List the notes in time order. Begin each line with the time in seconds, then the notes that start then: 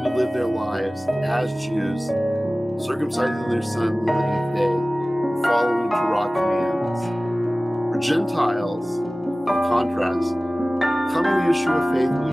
Already playing: B1 F#2 F#3 C#4 D#4 B4 F#5
0.05 C#4 D#5
0.39 F#2
0.73 F#3
1.08 C#2 D#5
1.42 D#4
1.77 A#3
2.09 G#2 C#5
2.44 F3
2.79 D#4
3.13 A#3 F5 A#5
3.19 D#6 G#6
3.46 G#2
3.79 F3
4.08 C#2 A#4 D#5 F#5 A#5
4.32 F3
4.56 F4
4.77 D#4
5.02 F4
5.23 C#4
5.44 D#4 F5 A#5 C#6 F6
5.67 F4
5.91 F3 D#5 G#5 C6 D#6
6.14 F4
6.35 F3 C#5 F#5 A#5 C#6
6.60 C#4
6.81 A#1
7.03 F3
7.25 F4
7.46 D#4
7.72 F4
7.94 C#4
8.18 D#4
8.39 F4
8.61 F3
8.83 F4
9.04 F3
9.26 C#4
9.47 F2 D5 G5 B5 D6
9.70 F3
9.93 F4
10.15 E4
10.38 F4
10.59 C4
10.81 D4 A5 D6 F6 A6
11.07 F4
11.24 F3 G5 C6 E6 G6
11.46 F4
11.67 F3 F5 B5 D6 F6
11.90 C4
12.10 D2